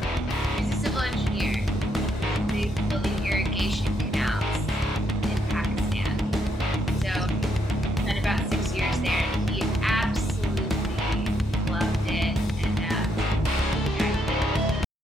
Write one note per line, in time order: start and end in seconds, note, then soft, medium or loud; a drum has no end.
0.02 0.25 E1 medium
0.02 0.14 E2 medium
0.02 0.14 B2 medium
0.02 0.15 E3 medium
0.02 kick medium
0.15 0.27 E2 medium
0.15 0.28 B2 medium
0.15 kick medium
0.28 0.52 C#1 medium
0.28 0.55 C#2 medium
0.28 0.55 G#2 medium
0.28 0.55 C#3 loud
0.28 kick medium
0.28 open hi-hat medium
0.33 0.58 C#3 medium
0.45 kick medium
0.57 0.80 G#1 medium
0.57 0.71 C#2 medium
0.57 0.70 G#2 medium
0.57 kick medium
0.71 0.85 C#2 medium
0.71 0.85 G#2 medium
0.71 kick medium
0.86 1.07 C#1 medium
0.86 1.11 C#2 medium
0.86 1.10 G#2 medium
0.86 kick medium
0.86 snare medium
0.86 open hi-hat medium
0.99 kick medium
1.13 1.35 C#1 medium
1.13 1.25 C#2 medium
1.13 1.25 G#2 medium
1.13 kick medium
1.26 1.39 C#2 medium
1.26 1.39 G#2 medium
1.26 kick medium
1.40 1.83 F#1 medium
1.40 1.65 C#2 medium
1.40 1.65 G#2 medium
1.40 kick medium
1.40 open hi-hat medium
1.54 kick medium
1.68 1.82 C#2 medium
1.68 1.82 G#2 medium
1.68 kick medium
1.82 1.95 C#2 medium
1.82 1.95 G#2 medium
1.82 kick medium
1.95 2.17 C#1 medium
1.95 2.20 C#2 medium
1.95 2.20 G#2 medium
1.95 kick medium
1.95 snare loud
1.95 open hi-hat medium
2.09 kick medium
2.22 2.44 G#1 medium
2.22 2.35 C#2 medium
2.22 2.35 G#2 loud
2.22 2.35 C#3 loud
2.22 kick medium
2.36 2.49 C#2 medium
2.36 2.49 G#2 medium
2.36 kick medium
2.49 2.71 C#1 medium
2.49 2.75 C#2 medium
2.49 2.75 G#2 medium
2.49 kick medium
2.49 open hi-hat medium
2.63 kick medium
2.76 2.98 G#1 medium
2.76 2.91 C#2 medium
2.76 2.91 G#2 medium
2.76 kick medium
2.90 3.04 C#2 soft
2.90 3.04 G#2 medium
2.90 kick medium
3.04 3.26 C#1 medium
3.04 3.30 C#2 medium
3.04 3.30 G#2 medium
3.04 kick medium
3.04 snare loud
3.04 open hi-hat medium
3.18 kick medium
3.31 3.53 C#1 medium
3.31 3.45 C#2 medium
3.31 3.45 G#2 medium
3.31 kick medium
3.46 3.59 C#2 medium
3.46 3.59 G#2 medium
3.46 kick medium
3.59 4.02 F#1 loud
3.59 3.84 C#2 medium
3.59 3.85 G#2 medium
3.59 kick medium
3.59 open hi-hat medium
3.73 kick medium
3.87 3.99 C#2 medium
3.87 3.99 G#2 medium
3.87 kick medium
4.00 4.12 C#2 medium
4.00 4.12 G#2 medium
4.00 kick medium
4.13 4.35 G1 medium
4.13 4.38 C#2 medium
4.13 4.39 G#2 medium
4.13 kick medium
4.13 snare loud
4.13 open hi-hat medium
4.28 kick medium
4.41 4.63 G#1 medium
4.41 4.53 G#2 medium
4.41 4.53 D#3 medium
4.41 4.54 G#3 medium
4.41 kick medium
4.55 4.68 G#2 medium
4.55 4.69 D#3 medium
4.55 kick medium
4.69 4.90 C#1 medium
4.69 4.95 C#2 medium
4.69 4.95 G#2 medium
4.69 4.95 C#3 loud
4.69 kick medium
4.69 open hi-hat soft
4.82 kick medium
4.96 5.17 G#1 medium
4.96 5.08 C#2 medium
4.96 5.08 G#2 medium
4.96 kick medium
5.09 5.22 C#2 medium
5.09 5.22 G#2 medium
5.09 kick medium
5.23 5.45 C#1 medium
5.23 5.48 C#2 medium
5.23 5.48 G#2 medium
5.23 kick medium
5.23 snare loud
5.23 open hi-hat medium
5.37 kick medium
5.50 5.72 C#1 medium
5.50 5.64 C#2 medium
5.50 5.64 G#2 medium
5.50 kick medium
5.65 5.78 C#2 medium
5.65 5.79 G#2 medium
5.65 kick medium
5.78 6.21 F#1 medium
5.78 6.03 C#2 medium
5.78 6.04 G#2 medium
5.78 kick medium
5.78 open hi-hat medium
5.92 kick medium
6.06 6.19 C#2 medium
6.06 6.18 G#2 medium
6.06 kick medium
6.19 6.32 C#2 medium
6.19 6.32 G#2 medium
6.19 kick medium
6.33 6.54 C#1 medium
6.33 6.58 C#2 medium
6.33 6.58 G#2 medium
6.33 kick medium
6.33 snare medium
6.33 open hi-hat medium
6.47 kick medium
6.60 6.82 G#1 medium
6.60 6.73 C#2 medium
6.60 6.73 G#2 medium
6.60 6.73 C#3 loud
6.60 kick medium
6.74 6.87 C#2 medium
6.74 6.87 G#2 medium
6.74 kick medium
6.88 7.09 C#1 medium
6.88 7.13 C#2 medium
6.88 7.13 G#2 medium
6.88 kick medium
6.88 open hi-hat medium
7.02 kick medium
7.15 7.36 G#1 medium
7.15 7.29 C#2 medium
7.15 7.29 G#2 medium
7.15 kick medium
7.29 7.41 C#2 medium
7.29 7.42 G#2 medium
7.29 kick medium
7.42 7.64 C#1 loud
7.42 7.67 C#2 medium
7.42 7.68 G#2 medium
7.42 kick medium
7.42 snare loud
7.42 open hi-hat medium
7.56 kick medium
7.69 7.91 C#1 medium
7.69 7.84 C#2 medium
7.69 7.83 G#2 medium
7.69 kick medium
7.83 7.97 C#2 medium
7.83 7.98 G#2 medium
7.83 kick medium
7.97 8.40 F#1 medium
7.97 8.23 C#2 medium
7.97 8.23 G#2 medium
7.97 kick loud
7.97 open hi-hat medium
8.11 kick medium
8.24 8.38 C#2 medium
8.24 8.38 G#2 medium
8.24 kick medium
8.38 8.53 C#2 medium
8.38 8.52 G#2 medium
8.38 kick medium
8.51 8.73 C#1 medium
8.51 8.78 C#2 medium
8.51 8.78 G#2 medium
8.51 kick medium
8.51 snare loud
8.51 open hi-hat medium
8.66 kick medium
8.79 9.01 E1 medium
8.79 8.92 E2 medium
8.79 8.93 B2 loud
8.79 8.93 E3 medium
8.79 kick medium
8.93 9.07 E2 medium
8.93 9.07 B2 medium
8.93 kick medium
9.05 9.28 C#1 medium
9.05 9.33 C#2 loud
9.05 9.34 G#2 loud
9.05 9.34 C#3 loud
9.05 kick medium
9.05 open hi-hat medium
9.20 kick medium
9.34 9.56 G#1 medium
9.34 9.48 C#2 medium
9.34 9.47 G#2 medium
9.34 kick medium
9.48 9.60 C#2 medium
9.48 9.60 G#2 medium
9.48 kick medium
9.61 9.83 C#1 medium
9.61 9.86 C#2 medium
9.61 9.86 G#2 medium
9.61 kick medium
9.61 snare loud
9.61 open hi-hat medium
9.75 kick medium
9.88 10.10 C#1 medium
9.88 10.03 C#2 medium
9.88 10.02 G#2 medium
9.88 kick medium
10.03 10.15 C#2 medium
10.03 10.16 G#2 medium
10.03 kick medium
10.15 10.60 F#1 medium
10.15 10.41 C#2 medium
10.15 10.42 G#2 medium
10.15 kick medium
10.15 open hi-hat medium
10.30 kick medium
10.44 10.58 C#2 medium
10.44 10.57 G#2 medium
10.44 kick medium
10.57 10.71 C#2 medium
10.57 10.72 G#2 medium
10.57 kick medium
10.70 10.93 C#1 medium
10.70 10.97 C#2 medium
10.70 10.97 G#2 medium
10.70 kick medium
10.70 snare loud
10.70 open hi-hat medium
10.85 kick medium
10.98 11.20 G#1 medium
10.98 11.12 C#2 medium
10.98 11.12 G#2 medium
10.98 11.12 C#3 medium
10.98 kick medium
11.12 11.26 C#2 medium
11.12 11.26 G#2 medium
11.12 kick medium
11.26 11.48 C#1 medium
11.26 11.52 C#2 medium
11.26 11.52 G#2 medium
11.26 kick medium
11.26 open hi-hat soft
11.40 kick medium
11.54 11.75 G#1 medium
11.54 11.68 C#2 medium
11.54 11.68 G#2 medium
11.54 kick medium
11.67 11.81 C#2 medium
11.67 11.82 G#2 medium
11.67 kick medium
11.81 12.03 C#1 medium
11.81 12.07 C#2 medium
11.81 12.07 G#2 medium
11.81 kick medium
11.81 snare loud
11.81 open hi-hat medium
11.95 kick medium
12.09 12.30 C#1 medium
12.09 12.24 C#2 medium
12.09 12.23 G#2 medium
12.09 kick medium
12.22 12.38 C#2 medium
12.22 12.38 G#2 medium
12.22 kick medium
12.36 12.79 F#1 medium
12.36 12.62 C#2 medium
12.36 12.63 G#2 loud
12.36 kick medium
12.36 open hi-hat medium
12.50 kick medium
12.63 12.77 C#2 medium
12.63 12.77 G#2 medium
12.63 kick medium
12.77 12.92 C#2 medium
12.77 12.92 G#2 medium
12.77 kick medium
12.90 13.12 A1 medium
12.90 13.17 C#2 medium
12.90 13.17 G#2 medium
12.90 kick medium
12.90 snare loud
12.90 open hi-hat medium
13.04 kick medium
13.17 13.45 G#1 medium
13.17 13.31 G#2 medium
13.17 13.31 D#3 medium
13.17 13.31 G#3 loud
13.17 snare medium
13.32 13.47 G#2 medium
13.32 13.47 D#3 medium
13.32 floor tom medium
13.45 13.69 C#1 medium
13.45 13.73 C#2 medium
13.45 13.73 G#2 medium
13.45 13.73 C#3 medium
13.45 14.85 G#3 loud
13.45 kick medium
13.45 crash loud
13.45 china medium
13.50 14.85 E4 loud
13.59 kick medium
13.73 13.96 C#1 medium
13.73 13.99 C#2 medium
13.73 13.99 G#2 medium
13.73 13.86 A4 medium
13.73 kick medium
13.86 14.00 G4 medium
13.86 kick medium
13.99 14.23 C#1 medium
13.99 14.26 C#2 medium
13.99 14.26 G#2 medium
13.99 14.15 G#4 medium
13.99 kick medium
13.99 snare loud
13.99 china medium
14.14 14.28 A4 medium
14.14 kick medium
14.28 14.51 C#1 medium
14.28 14.54 C#2 loud
14.28 14.54 G#2 loud
14.28 14.54 C#3 loud
14.28 14.42 C5 medium
14.28 kick medium
14.42 14.56 C#5 medium
14.42 kick medium
14.55 14.78 C#1 loud
14.55 14.80 C#2 medium
14.55 14.81 G#2 medium
14.55 14.69 E5 medium
14.55 kick medium
14.55 china medium
14.69 14.84 D#5 medium
14.69 kick medium